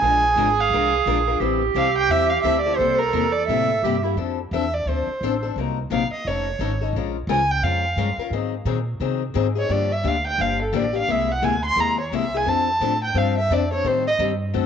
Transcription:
Already playing: violin G#5
0.01 upright bass A#1, steel-string acoustic guitar F3 G#3 D4 F4 A#4, clarinet G#4
0.36 upright bass G#1, steel-string acoustic guitar F3 G#3 D4 F4 A#4
0.60 violin F5
0.70 upright bass C2, steel-string acoustic guitar F3 G#3 D4 F4 A#4
1.06 upright bass A#1, steel-string acoustic guitar F3 G#3 D4 F4 A#4
1.28 steel-string acoustic guitar D4 F4 A#4
1.40 upright bass A1, steel-string acoustic guitar E3 G3 C4 E4 A4, clarinet G4
1.74 upright bass C2, steel-string acoustic guitar E3 G3 C4 E4 A4, violin F5
1.98 violin G5
2.09 upright bass E2, steel-string acoustic guitar E3 G3 C4 E4 A4, violin E5
2.30 violin F5
2.43 upright bass D2, steel-string acoustic guitar E3 G3 C4 E4 A4, violin E5
2.62 violin D5
2.66 steel-string acoustic guitar C4 E4 A4
2.76 upright bass C2, steel-string acoustic guitar C3 G3 A#3, clarinet A4, violin C5
2.81 steel-string acoustic guitar E4 G4
2.99 violin A#4
3.13 upright bass E2, steel-string acoustic guitar C3 G3 A#3 E4 G4
3.32 violin D5
3.48 upright bass A2, steel-string acoustic guitar C3 G3 A#3 E4 G4, violin E5
3.83 upright bass G2, steel-string acoustic guitar C3 G3 A#3 E4 G4, clarinet G4
4.03 steel-string acoustic guitar A#3 E4 G4, clarinet E4
4.16 upright bass F2, steel-string acoustic guitar F3 C4 D4 A4
4.51 upright bass E2, steel-string acoustic guitar F3 C4 D4 A4, violin E5
4.74 violin D5
4.86 upright bass D2, steel-string acoustic guitar F3 C4 D4 A4, violin C5
5.07 muted upright bass stroke
5.21 upright bass A1, steel-string acoustic guitar F3 C4 D4 A4
5.43 steel-string acoustic guitar C4 D4 A4
5.56 upright bass C2, steel-string acoustic guitar C3 F#3 A#3 D#4 A#4
5.90 upright bass A#1, steel-string acoustic guitar C3 F#3 A#3 D#4 A#4, violin F5
6.11 violin D#5, muted upright bass stroke
6.25 upright bass F1, steel-string acoustic guitar F3 C#4 D#4 A4, violin C#5
6.59 upright bass G#1, steel-string acoustic guitar F3 C#4 D#4 A4
6.81 steel-string acoustic guitar C#4 D#4 A4
6.93 upright bass A#1, steel-string acoustic guitar F3 G#3 C#4
6.97 steel-string acoustic guitar F4 A#4
7.27 upright bass C#2, steel-string acoustic guitar F3 G#3 C#4 F4 A#4, violin G#5
7.51 violin G5
7.62 upright bass F2, steel-string acoustic guitar F3 G#3 C#4 F4 A#4, violin F5
7.96 upright bass G2, steel-string acoustic guitar F3 G#3 C#4 F4 A#4
8.18 steel-string acoustic guitar C#4 F4 A#4, muted upright bass stroke
8.30 upright bass G#2, steel-string acoustic guitar D#3 F#3 C4 D#4 G#4
8.65 upright bass A#2, steel-string acoustic guitar D#3 F#3 C4 D#4 G#4
9.00 upright bass C3, steel-string acoustic guitar D#3 F#3 C4 D#4 G#4
9.34 upright bass G#2, steel-string acoustic guitar D#3 F#3 C4 D#4 G#4
9.55 steel-string acoustic guitar C4 D#4 G#4, violin C#5
9.69 upright bass G2, steel-string acoustic guitar D3 F3 A#3 D4 G4, violin D5
9.92 violin E5
10.04 upright bass D2, steel-string acoustic guitar D3 F3 A#3 D4 G4, violin F5
10.27 violin G5
10.38 upright bass G1, steel-string acoustic guitar D3 F3 A#3 D4 G4, violin F5
10.63 violin A4
10.72 upright bass A1, steel-string acoustic guitar D3 F3 A#3 D4 G4
10.76 violin D5
10.93 steel-string acoustic guitar A#3 D4 G4
10.98 violin F5
11.08 upright bass C2, steel-string acoustic guitar C3 G#3 A#3 E4 G#4, violin E5
11.32 violin F#5
11.42 upright bass D2, steel-string acoustic guitar C3 G#3 A#3 E4 G#4, violin G#5
11.65 violin C6
11.76 upright bass D#2, steel-string acoustic guitar C3 G#3 A#3 E4 G#4
11.81 violin A#5
12.01 violin C#5
12.12 upright bass C2, steel-string acoustic guitar C3 G#3 A#3 E4 G#4, violin E5
12.34 steel-string acoustic guitar A#3 E4 G#4, violin G#5
12.46 upright bass F2, steel-string acoustic guitar F3 C4 D4 A4, violin A5
12.80 upright bass A2, steel-string acoustic guitar F3 C4 D4 A4
13.04 violin G5
13.14 upright bass G2, steel-string acoustic guitar F3 C4 D4 A4, violin F5
13.38 violin E5
13.50 upright bass F2, steel-string acoustic guitar F3 C4 D4 A4, violin D5
13.72 steel-string acoustic guitar C4 D4 A4, violin C#5
13.84 upright bass A2, steel-string acoustic guitar D#3 G3 C4 G4 A4, violin C5
14.07 violin D#5
14.19 upright bass G2, steel-string acoustic guitar D#3 G3 C4 G4 A4
14.54 upright bass F#2, steel-string acoustic guitar D3 A3 C4 F#4 A4

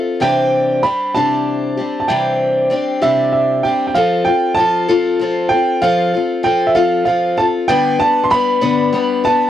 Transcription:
Already playing: steel-string acoustic guitar C4 F4 A4
0.20 steel-string acoustic guitar C3 E3 G3 C4 D4 G4, grand piano G5
0.83 steel-string acoustic guitar G3 C4 D4 G4, grand piano B5
1.15 steel-string acoustic guitar C3 E3 G3 C4 D4 G4, grand piano A5
1.77 steel-string acoustic guitar G3 C4 D4 G4
2.00 grand piano A5
2.08 steel-string acoustic guitar C3 E3 G3 C4 D4 G4, grand piano G5
2.70 steel-string acoustic guitar G3 C4 D4 G4
3.02 steel-string acoustic guitar C3 E3 G3 C4 D4 G4, grand piano E5
3.32 grand piano E5
3.63 steel-string acoustic guitar D4 G4, grand piano G5
3.68 steel-string acoustic guitar G3 C4
3.87 grand piano G5
3.94 steel-string acoustic guitar F3 C4 F4 A4, grand piano F5
4.25 steel-string acoustic guitar F4 A4, grand piano G5
4.29 steel-string acoustic guitar C4
4.55 steel-string acoustic guitar F3 C4, grand piano A5
4.59 steel-string acoustic guitar F4 A4
4.88 steel-string acoustic guitar F3 C4 F4 A4
5.20 steel-string acoustic guitar F3 C4 F4 A4
5.49 steel-string acoustic guitar F4 A4, grand piano G5
5.53 steel-string acoustic guitar C4
5.82 steel-string acoustic guitar F3 C4 F4 A4, grand piano F5
6.13 steel-string acoustic guitar C4 F4 A4
6.43 steel-string acoustic guitar F3 C4 F4 A4, grand piano G5
6.67 grand piano E5
6.75 steel-string acoustic guitar F3 C4 F4 A4, grand piano F5
7.05 steel-string acoustic guitar F3 C4 F4 A4, grand piano F5
7.37 steel-string acoustic guitar C4 F4 A4, grand piano A5
7.68 steel-string acoustic guitar G2 D3 G3 B3 D4 B4, grand piano G5
7.99 steel-string acoustic guitar G3 B3 D4 B4, grand piano A5
8.24 grand piano C6
8.30 steel-string acoustic guitar G3 B3 D4 B4, grand piano B5
8.61 steel-string acoustic guitar G2 D3 G3 B3 D4 B4
8.93 steel-string acoustic guitar G3 B3 D4 B4
9.24 steel-string acoustic guitar G3 B3 D4 B4, grand piano A5

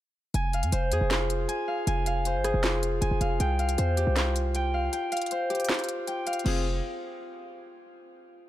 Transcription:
0.34 808-style bass F1, harp G#5, closed hi-hat
0.53 harp F5, closed hi-hat
0.63 808-style bass F2, closed hi-hat
0.72 808-style bass F1, harp C5, closed hi-hat
0.92 808-style bass F2, harp G#4, closed hi-hat
1.01 808-style bass F1
1.10 harp F4, snare, clap, closed hi-hat
1.30 closed hi-hat
1.48 harp G#5, closed hi-hat
1.68 harp F5
1.87 808-style bass F1, harp G#5, closed hi-hat
2.06 harp F5, closed hi-hat
2.25 harp C5, closed hi-hat
2.35 808-style bass G1
2.44 harp G#4, cross-stick, closed hi-hat
2.54 808-style bass F1
2.63 harp F4, snare, clap, closed hi-hat
2.83 closed hi-hat
3.01 808-style bass F1, harp G#5, closed hi-hat
3.11 808-style bass F1
3.21 808-style bass F1, harp F5, closed hi-hat
3.40 808-style bass C2, harp G5, closed hi-hat
3.59 harp F5, closed hi-hat
3.69 closed hi-hat
3.78 808-style bass E2, harp C5, closed hi-hat
3.97 harp G4, closed hi-hat
4.07 808-style bass C2
4.16 harp F4, snare, clap, closed hi-hat
4.36 closed hi-hat
4.55 harp G5, closed hi-hat
4.74 harp F5
4.93 harp G5, closed hi-hat
5.12 harp F5, closed hi-hat
5.17 closed hi-hat
5.22 closed hi-hat
5.26 closed hi-hat
5.31 harp C5, closed hi-hat
5.50 harp G4, closed hi-hat
5.55 closed hi-hat
5.60 closed hi-hat
5.65 closed hi-hat
5.69 harp F4, snare, clap, closed hi-hat
5.74 closed hi-hat
5.79 closed hi-hat
5.84 closed hi-hat
5.89 closed hi-hat
6.08 harp G5, closed hi-hat
6.27 harp F5, closed hi-hat, open hi-hat
6.33 closed hi-hat
6.39 closed hi-hat
6.44 808-style bass F1, harp C4 F4 G#4, crash

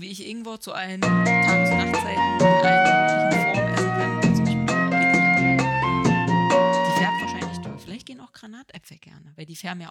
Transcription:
1.02 upright bass A#1, steel-string acoustic guitar F3 A#3 C#4 F4, flute D#5, high bongo, high conga, claves, maracas
1.25 cuban tres A#4, flute F5, high bongo, high conga, maracas
1.48 steel-string acoustic guitar F3 A#3 C#4 F4, cuban tres C#5, high bongo, high conga, maracas
1.71 upright bass F2, steel-string acoustic guitar A#3 C#4 F4, cuban tres A#4, high bongo, high conga, maracas
1.94 flute A5, muted steel-string acoustic guitar stroke, high bongo, high conga, claves, maracas
2.16 steel-string acoustic guitar A#3 C#4 F4, cuban tres F4, flute A#5, high bongo, high conga
2.39 upright bass D#2, steel-string acoustic guitar F3 A#3 C#4 F4, cuban tres C#4, flute A#5, high bongo, low bongo, high conga, maracas
2.63 flute F#5, high conga, maracas
2.84 steel-string acoustic guitar D#3 A#3 D#4 F#4, cuban tres D#4, high bongo, high conga, claves, maracas
3.08 high bongo, high conga, maracas
3.31 steel-string acoustic guitar D#3 A#3 D#4 F#4, cuban tres A#4, flute F5, high bongo, high conga, maracas
3.54 upright bass A#1, steel-string acoustic guitar A#3 D#4 F#4, flute D#5, high bongo, high conga, claves, maracas
3.76 cuban tres F#4, muted steel-string acoustic guitar stroke, high bongo, high conga, maracas
4.00 steel-string acoustic guitar A#3 D#4 F#4, cuban tres A#4, high bongo, high conga
4.22 upright bass F1, steel-string acoustic guitar D#3 A#3 D#4 F#4, high bongo, low bongo, high conga, claves, maracas
4.45 cuban tres F5, maracas
4.67 steel-string acoustic guitar C3 F3 A3 C4 F4, flute D#5, high bongo, high conga, claves, maracas
4.91 cuban tres C5, flute F5, high bongo, high conga
5.13 steel-string acoustic guitar F3 A3 C4 F4, cuban tres F5, high bongo, high conga, maracas
5.36 upright bass C2, steel-string acoustic guitar F3 A3 C4 F4, cuban tres C5, high bongo, high conga, maracas
5.59 flute A5, muted steel-string acoustic guitar stroke, high bongo, high conga, claves, maracas
5.82 steel-string acoustic guitar F3 A3 C4 F4, cuban tres A4, flute C6, high bongo, high conga
6.05 upright bass A#1, steel-string acoustic guitar F3 A3 C4 F4, cuban tres F4, flute A5, high bongo, low bongo, high conga, maracas
6.27 flute A#5, high conga, maracas
6.50 steel-string acoustic guitar F3 A#3 C#4 F4, cuban tres C#4, high bongo, high conga, claves, maracas
6.73 high bongo, high conga, maracas
6.96 steel-string acoustic guitar F3 A#3 C#4 F4, cuban tres A#4, high bongo, high conga, maracas
7.18 upright bass F2, steel-string acoustic guitar A#3 C#4 F4, high bongo, claves, maracas
7.41 cuban tres F4, muted steel-string acoustic guitar stroke, high bongo, high conga, maracas
7.65 steel-string acoustic guitar A#3 C#4 F4, cuban tres A#4, high bongo, low conga
7.87 upright bass A#1, steel-string acoustic guitar F3 A#3 C#4 F4, high bongo, low bongo, claves, maracas
8.10 cuban tres C#5, low conga, maracas

